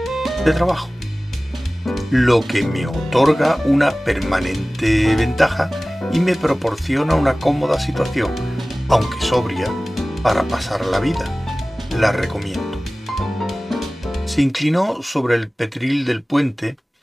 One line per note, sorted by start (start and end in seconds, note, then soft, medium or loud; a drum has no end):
0.05 0.35 C#2 medium
0.05 0.29 C5 loud
0.05 ride medium
0.25 0.58 D#5 medium
0.25 snare medium
0.25 ride medium
0.36 0.67 C2 medium
0.36 0.55 G3 medium
0.36 0.55 C4 medium
0.36 0.56 F4 medium
0.36 0.56 G#4 medium
0.36 hi-hat pedal medium
0.57 ride soft
0.68 0.99 A#1 medium
0.68 ride medium
1.00 1.32 G#1 medium
1.00 ride medium
1.32 1.64 C#2 medium
1.32 hi-hat pedal medium
1.32 ride medium
1.54 snare soft
1.65 1.96 F2 medium
1.65 ride medium
1.85 1.96 A3 medium
1.85 1.97 D4 medium
1.85 1.97 G4 medium
1.85 1.97 B4 medium
1.97 2.28 G2 medium
1.97 ride medium
2.17 kick medium
2.29 2.60 A2 medium
2.40 snare medium
2.50 snare medium
2.60 2.92 B2 medium
2.60 2.79 A3 medium
2.60 2.80 D4 medium
2.60 2.80 G4 medium
2.60 2.80 B4 medium
2.60 hi-hat pedal medium
2.60 mid tom medium
2.71 mid tom medium
2.82 mid tom medium
2.93 3.24 G2 medium
2.93 3.24 G3 medium
2.93 3.24 C4 medium
2.93 3.25 F#4 medium
2.93 3.25 B4 medium
2.93 kick medium
2.93 crash medium
3.16 3.26 F#5 medium
3.24 3.56 E2 medium
3.24 3.74 F#3 medium
3.24 3.74 B3 medium
3.24 3.74 E4 medium
3.24 3.75 F#4 medium
3.24 3.57 E5 medium
3.24 hi-hat pedal medium
3.24 ride medium
3.45 snare medium
3.45 ride medium
3.57 3.88 D2 medium
3.57 3.78 D5 medium
3.79 3.90 C5 medium
3.89 4.20 G1 medium
3.89 4.21 D5 medium
3.89 ride medium
4.10 kick medium
4.21 4.52 A1 medium
4.21 4.70 A3 medium
4.21 4.70 D4 medium
4.21 4.70 G4 medium
4.21 4.71 C5 medium
4.21 hi-hat pedal soft
4.21 ride medium
4.41 snare soft
4.41 ride soft
4.53 4.84 B1 medium
4.53 hi-hat pedal medium
4.53 ride medium
4.75 ride soft
4.86 5.17 C2 medium
4.86 ride medium
4.97 snare soft
5.04 5.47 F#3 medium
5.04 5.47 B3 medium
5.04 5.47 E4 medium
5.04 5.48 A4 medium
5.04 5.17 G5 medium
5.04 snare soft
5.17 5.48 D2 medium
5.17 5.48 F#5 medium
5.17 hi-hat pedal medium
5.17 ride medium
5.38 ride medium
5.49 5.80 F#2 medium
5.49 5.70 E5 medium
5.71 5.82 D5 medium
5.71 snare soft
5.82 6.13 G2 medium
5.82 ride medium
5.86 6.14 E5 medium
6.01 6.43 G3 medium
6.01 6.43 C4 medium
6.01 6.43 F#4 medium
6.01 6.44 B4 medium
6.14 6.45 E2 medium
6.14 hi-hat pedal medium
6.14 ride medium
6.34 ride medium
6.46 6.64 F#2 medium
6.46 hi-hat pedal medium
6.67 muted upright bass stroke soft
6.67 ride soft
6.78 6.97 E2 medium
6.78 ride medium
6.99 7.10 A5 medium
7.08 7.40 D2 medium
7.08 7.28 E3 medium
7.08 7.28 D4 medium
7.08 7.10 F#5 medium
7.08 hi-hat pedal medium
7.08 ride medium
7.12 7.29 A3 medium
7.12 7.29 G4 medium
7.12 7.40 G5 medium
7.40 7.59 B1 medium
7.40 7.62 F#5 medium
7.40 ride medium
7.61 7.74 E5 medium
7.61 muted upright bass stroke soft
7.73 8.05 C2 medium
7.73 8.04 G5 medium
7.73 ride medium
7.94 8.05 G3 medium
7.94 8.05 C4 medium
7.94 8.05 F#4 medium
7.94 8.06 B4 medium
8.05 8.37 D2 medium
8.05 hi-hat pedal medium
8.05 ride medium
8.25 8.67 B3 medium
8.25 8.67 E4 medium
8.25 8.67 F#4 medium
8.25 8.68 G4 medium
8.25 kick medium
8.25 ride soft
8.37 8.68 B1 medium
8.37 ride medium
8.58 snare medium
8.70 9.01 C2 medium
8.70 snare soft
8.70 ride medium
8.89 9.00 F#3 medium
8.89 9.01 B3 medium
8.89 9.01 E4 medium
8.89 9.01 A4 medium
8.89 9.02 D6 loud
8.89 kick medium
9.01 9.33 D2 medium
9.01 9.33 C6 medium
9.01 snare soft
9.01 hi-hat pedal medium
9.01 ride medium
9.21 9.63 F#3 medium
9.21 9.63 B3 medium
9.21 9.63 E4 medium
9.21 9.64 A4 medium
9.21 kick medium
9.21 ride soft
9.34 9.65 F#2 medium
9.34 9.54 B5 medium
9.34 ride medium
9.56 9.67 A5 medium
9.65 9.97 G2 medium
9.65 9.97 F#3 medium
9.65 9.97 B3 medium
9.65 9.97 E4 medium
9.65 9.97 A4 medium
9.65 9.97 B5 medium
9.65 ride medium
9.86 ride soft
9.96 10.28 E2 medium
9.96 10.15 E3 medium
9.96 10.15 A3 medium
9.96 10.15 D4 medium
9.96 10.16 G4 medium
9.96 hi-hat pedal medium
9.96 ride medium
10.17 kick medium
10.17 ride soft
10.29 10.60 D2 medium
10.29 10.47 F#3 medium
10.29 10.48 B3 medium
10.29 10.48 E4 medium
10.29 10.48 G4 medium
10.29 hi-hat pedal medium
10.29 ride medium
10.49 snare soft
10.49 ride soft
10.61 10.92 A#1 medium
10.61 ride medium
10.82 snare soft
10.92 11.24 G1 medium
10.92 11.41 G3 medium
10.92 11.42 C4 medium
10.92 11.42 F4 medium
10.92 11.42 A4 medium
10.92 hi-hat pedal medium
10.92 ride medium
11.14 11.26 A#5 medium
11.14 kick medium
11.14 ride soft
11.25 11.56 F1 medium
11.25 11.46 G5 medium
11.25 ride medium
11.47 11.58 A5 loud
11.47 snare soft
11.57 11.68 A#1 medium
11.57 ride medium
11.61 11.79 E5 medium
11.68 11.78 A1 medium
11.78 11.89 F1 medium
11.78 snare soft
11.90 12.21 C2 medium
11.90 12.08 F#3 medium
11.90 12.09 B3 medium
11.90 12.09 E4 medium
11.90 12.09 G#4 medium
11.90 hi-hat pedal medium
11.90 ride medium
12.11 12.39 G3 medium
12.11 12.39 C4 medium
12.11 12.39 F4 soft
12.11 12.40 A4 medium
12.21 12.53 E2 medium
12.21 hi-hat pedal medium
12.21 ride medium
12.42 ride soft
12.53 12.84 F2 medium
12.53 12.72 A3 medium
12.53 12.73 D4 medium
12.53 12.73 G4 medium
12.53 12.73 A#4 medium
12.53 ride medium
12.74 kick soft
12.85 13.16 A2 medium
12.85 hi-hat pedal medium
12.85 ride medium
13.06 13.19 C6 loud
13.06 ride soft
13.17 13.49 G2 medium
13.17 13.36 G#3 medium
13.17 13.37 C#4 medium
13.17 13.37 F#4 medium
13.17 13.37 A#4 medium
13.17 ride medium
13.22 13.39 A5 medium
13.39 13.67 G3 medium
13.39 13.67 C4 medium
13.39 13.67 F4 medium
13.39 13.67 A4 medium
13.39 13.51 A#5 medium
13.49 13.81 F2 medium
13.49 13.71 F5 medium
13.49 ride medium
13.70 13.81 A3 medium
13.70 13.82 D4 medium
13.70 13.82 G4 medium
13.70 13.82 A#4 medium
13.70 snare soft
13.82 14.13 E2 medium
13.82 snare soft
13.82 hi-hat pedal medium
13.82 ride medium
14.02 14.41 G3 medium
14.02 14.41 C4 medium
14.02 14.41 F4 medium
14.02 14.41 A4 medium
14.02 kick medium
14.02 ride soft
14.14 14.41 D2 medium
14.14 ride medium